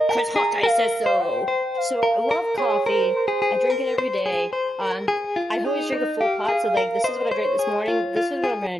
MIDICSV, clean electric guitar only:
0, 0, Header, 1, 2, 480
1, 0, Start_track
1, 0, Key_signature, -4, "major"
1, 0, Tempo, 556586
1, 559, Time_signature, 4, 2, 24, 8
1, 7474, End_track
2, 0, Start_track
2, 0, Title_t, "Clean electric guitar"
2, 0, Program_c, 0, 27
2, 79, Note_on_c, 0, 70, 80
2, 305, Note_off_c, 0, 70, 0
2, 308, Note_on_c, 0, 68, 79
2, 543, Note_off_c, 0, 68, 0
2, 547, Note_on_c, 0, 70, 103
2, 890, Note_off_c, 0, 70, 0
2, 914, Note_on_c, 0, 72, 88
2, 1254, Note_off_c, 0, 72, 0
2, 1275, Note_on_c, 0, 72, 76
2, 1727, Note_off_c, 0, 72, 0
2, 1749, Note_on_c, 0, 70, 79
2, 1982, Note_off_c, 0, 70, 0
2, 1992, Note_on_c, 0, 70, 90
2, 2219, Note_off_c, 0, 70, 0
2, 2222, Note_on_c, 0, 68, 78
2, 2466, Note_off_c, 0, 68, 0
2, 2470, Note_on_c, 0, 70, 101
2, 2811, Note_off_c, 0, 70, 0
2, 2828, Note_on_c, 0, 68, 89
2, 2938, Note_off_c, 0, 68, 0
2, 2948, Note_on_c, 0, 68, 98
2, 3191, Note_off_c, 0, 68, 0
2, 3191, Note_on_c, 0, 70, 77
2, 3432, Note_off_c, 0, 70, 0
2, 3435, Note_on_c, 0, 72, 73
2, 3668, Note_off_c, 0, 72, 0
2, 3671, Note_on_c, 0, 68, 81
2, 3901, Note_off_c, 0, 68, 0
2, 3904, Note_on_c, 0, 72, 77
2, 4151, Note_off_c, 0, 72, 0
2, 4151, Note_on_c, 0, 70, 70
2, 4378, Note_off_c, 0, 70, 0
2, 4382, Note_on_c, 0, 68, 88
2, 4624, Note_on_c, 0, 65, 73
2, 4629, Note_off_c, 0, 68, 0
2, 4869, Note_off_c, 0, 65, 0
2, 4869, Note_on_c, 0, 63, 78
2, 5099, Note_off_c, 0, 63, 0
2, 5109, Note_on_c, 0, 63, 68
2, 5353, Note_off_c, 0, 63, 0
2, 5353, Note_on_c, 0, 67, 72
2, 5589, Note_off_c, 0, 67, 0
2, 5593, Note_on_c, 0, 68, 70
2, 5835, Note_off_c, 0, 68, 0
2, 5839, Note_on_c, 0, 70, 73
2, 6070, Note_off_c, 0, 70, 0
2, 6073, Note_on_c, 0, 72, 74
2, 6298, Note_off_c, 0, 72, 0
2, 6308, Note_on_c, 0, 72, 96
2, 6543, Note_off_c, 0, 72, 0
2, 6547, Note_on_c, 0, 68, 74
2, 6793, Note_off_c, 0, 68, 0
2, 6795, Note_on_c, 0, 65, 84
2, 7031, Note_off_c, 0, 65, 0
2, 7041, Note_on_c, 0, 65, 77
2, 7276, Note_on_c, 0, 68, 76
2, 7281, Note_off_c, 0, 65, 0
2, 7474, Note_off_c, 0, 68, 0
2, 7474, End_track
0, 0, End_of_file